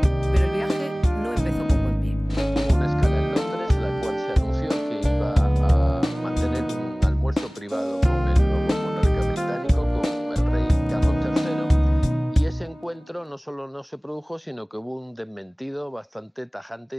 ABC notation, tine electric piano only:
X:1
M:4/4
L:1/8
Q:"Swing 16ths" 1/4=90
K:Dphr
V:1 name="Tine electric piano"
[E,G,B,Cd]3 z [^D,^G,A,^C] [D,G,A,C]3 | [F,A,CD] [F,A,Cd]3 z4 | [F,B,_CE] [_C,F,FB]3 z4 | [E,G,B,D] [E,G,B,C]3 z4 |
[^D,^F,A,^C] [D,F,A,C]3 z4 |]